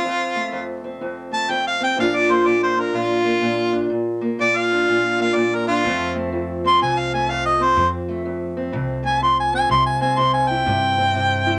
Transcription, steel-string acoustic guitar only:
Already playing: C4
0.05 F2
0.36 A3
0.52 F2
0.84 C4
1.01 F2
1.31 A3
1.49 F2
1.81 C4
1.97 A#2 F3 A#3 D4 F4
2.29 A#3
2.45 A#2
2.76 D4
2.93 A#2
3.24 A#3
3.41 A#2
3.73 D4
3.90 A#2
4.21 A#3
4.39 A#2
4.72 D4
4.88 A#2
5.19 A#3
5.35 A#2
5.68 D4
5.84 F2 F3 A3 C4
6.15 A3
6.32 F2
6.64 C4
6.82 F2
7.14 A3
7.29 F2
7.60 C4
7.78 F2
8.09 A3
8.25 F2
8.57 C4
8.72 F2
9.03 A3
9.21 F2
9.53 C4
9.70 C3
10.01 C4
10.18 C3
10.51 E4
10.66 C3
10.98 C4
11.15 C3
11.46 E4

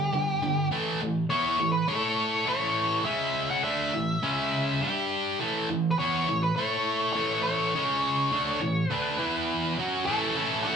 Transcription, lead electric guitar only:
Already playing: G4
1.30 C#5
1.72 B4
1.88 C#5
2.49 C#5
3.05 E5
3.51 F#5
3.64 E5
5.91 B4
5.99 C#5
6.43 B4
6.56 C#5
7.13 C#5
7.43 C#5
8.91 B4
10.05 A4
10.63 F#5

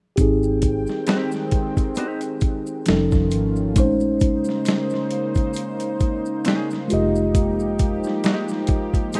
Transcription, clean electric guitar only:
1.08 C4 D#4 G4
1.97 C4 D#4 G4
6.46 C#4 D#4 G#4
8.24 G#3 D#4 G4
9.15 G#3 D#4

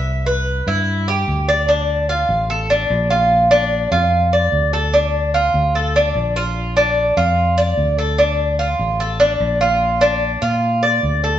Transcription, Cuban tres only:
Already playing: E5
0.26 B4
0.68 E4
1.08 G4
1.49 D5
1.69 D4
2.09 F4
2.50 A4
2.70 D4
3.10 F4
3.51 D4
3.92 F4
4.33 D5
4.73 A4
4.94 D4
5.34 F4
5.75 A4
5.96 D4
6.36 F4
6.77 D4
7.17 F4
7.58 D5
7.98 A4
8.18 D4
8.59 F4
9.00 A4
9.20 D4
9.61 F4
10.01 D4
10.42 F4
10.83 D5
11.24 A4

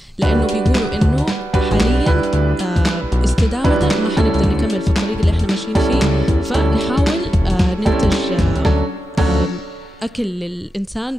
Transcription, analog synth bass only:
0.22 D2
0.66 D2
0.92 D2
1.02 D2
1.54 A1
1.71 A1
1.80 B1
2.07 D2
2.33 D2
2.76 B1
3.03 B1
3.12 B1
3.65 D2
3.82 D2
4.17 D2
4.35 C#2
4.44 D2
4.87 E1
5.14 E1
5.23 E1
5.75 B1
5.93 B1
6.02 C#2
6.28 E2
6.55 D2
6.97 E1
7.24 E1
7.33 E1
7.86 G1
8.03 G1
8.39 G1
8.56 C#2
8.65 D2
9.18 D2

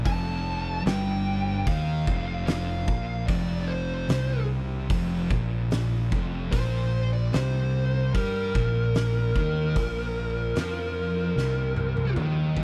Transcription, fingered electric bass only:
0.06 F1
0.86 G1
1.67 D#2
2.08 F1
2.88 A#1
3.28 F1
4.09 C2
4.90 F1
5.31 A#1
6.12 F1
6.53 A#1
7.35 C2
8.15 G2
8.55 A#1
9.36 D#2
9.76 A#1
10.55 F2
11.36 C2
12.17 D#2

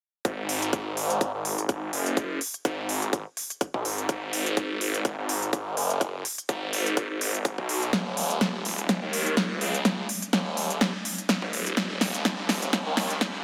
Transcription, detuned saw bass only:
0.25 G#1
0.73 G#1
1.21 G#1
1.34 G#1
1.69 G#1
1.93 F#1
2.65 G#1
3.13 G#1
3.74 B1
3.85 G#1
4.09 G#1
4.57 G#1
5.05 G#1
5.18 G#1
5.53 G#1
5.77 F#1
6.49 G#1
6.97 G#1
7.10 G#1
7.58 B1
7.93 D#1
8.41 D#1
8.89 D#1
9.02 D#2
9.37 D#1
9.61 C#2
10.33 D#1
10.81 D#1
11.42 G#1
11.53 D#1
11.77 D#1
12.25 D#1
12.86 D#2
13.21 D#1

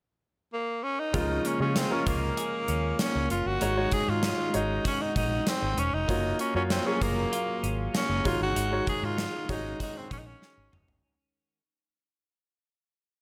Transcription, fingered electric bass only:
1.14 C#2
1.60 C#3
2.07 C#2
2.68 D#2
3.15 C#2
3.31 F#1
3.46 G1
3.62 G#1
4.08 G#2
4.55 G#1
5.16 A#1
5.62 G#1
5.77 E1
5.93 F1
6.09 F#1
6.55 F#2
7.01 F#1
7.63 G#1
8.09 F#1
8.25 G#1
8.40 G1
8.56 G#1
9.02 G#2
9.49 G#1
10.11 A#1
10.57 G#1
10.73 F#1
10.88 G1

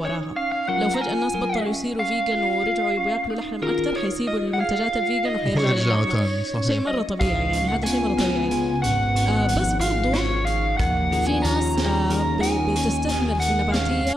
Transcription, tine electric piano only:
0.68 F#3 F4 A#4
1.34 F#3 F4 A#4
3.62 D#3 C#4 F4 F#4 G#4
7.85 C#3 B3 F4
8.50 C#3 B3 F4
11.11 D#3 C#4 F4 F#4 G#4
12.10 D#3 C#4 F4 F#4 G#4

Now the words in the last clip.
وراها لو فجأة الناس بطلوا يصيروا vegan ورجعوا يبوا ياكلوا لحم أكتر حيسيبوا المنتجات ال vegan وحيرجعوا للحمة. تاني صحيح. شيء مرة طبيعي يعني هذا شيء مرة طبيعي. آه بس برضو في ناس آه بتستثمر في النباتية